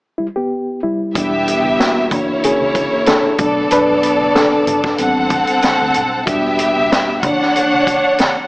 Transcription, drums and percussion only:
1.15 kick, closed hi-hat, muted conga, low conga
1.47 closed hi-hat, muted conga
1.64 high conga
1.80 snare, closed hi-hat
2.11 kick, closed hi-hat, muted conga, high conga, low conga
2.44 closed hi-hat, muted conga
2.75 kick, closed hi-hat, muted conga, high conga
3.06 snare, closed hi-hat, high conga
3.38 kick, closed hi-hat, muted conga, low conga
3.71 closed hi-hat, low conga
4.03 closed hi-hat
4.21 high conga
4.36 snare, closed hi-hat, muted conga
4.67 closed hi-hat, muted conga, high conga, low conga
4.84 kick, snare
4.98 closed hi-hat
5.30 kick, closed hi-hat, high conga
5.47 closed hi-hat
5.62 snare, closed hi-hat, muted conga, high conga
5.94 closed hi-hat, low conga
6.27 kick, closed hi-hat, low conga
6.59 closed hi-hat, muted conga
6.76 high conga
6.92 snare, closed hi-hat
7.23 kick, closed hi-hat, muted conga, high conga, low conga
7.42 snare
7.56 closed hi-hat
7.87 kick, closed hi-hat, muted conga, high conga
8.18 snare, closed hi-hat, muted conga, high conga

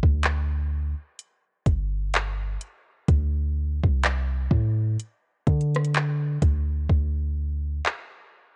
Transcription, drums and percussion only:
0.03 kick
0.23 clap, closed hi-hat
1.19 closed hi-hat
1.66 kick, closed hi-hat
2.13 clap, closed hi-hat
2.61 closed hi-hat
3.09 kick, closed hi-hat
3.84 kick
4.04 clap, closed hi-hat
4.51 kick
5.00 closed hi-hat
5.47 kick, closed hi-hat
5.61 closed hi-hat
5.74 cross-stick, closed hi-hat
5.84 closed hi-hat
5.94 clap, closed hi-hat
6.42 kick, closed hi-hat
6.89 kick
7.86 clap

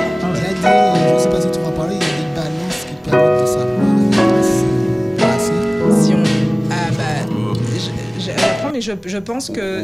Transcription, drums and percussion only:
0.94 brush sweep, snare
2.01 brush sweep, snare, hi-hat pedal
2.70 snare
3.05 brush sweep
4.12 brush sweep, snare, hi-hat pedal
5.18 brush sweep, snare
6.24 brush sweep, snare, hi-hat pedal
7.30 brush sweep
8.38 brush sweep, snare, hi-hat pedal

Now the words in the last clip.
Ah ouais. Il y a des, euh, je ne sais pas si tu vas en parler, il y a des balances qui permettent de savoir également si on boit assez. Si on, ah bah, j'apprends, mais je, je pense que.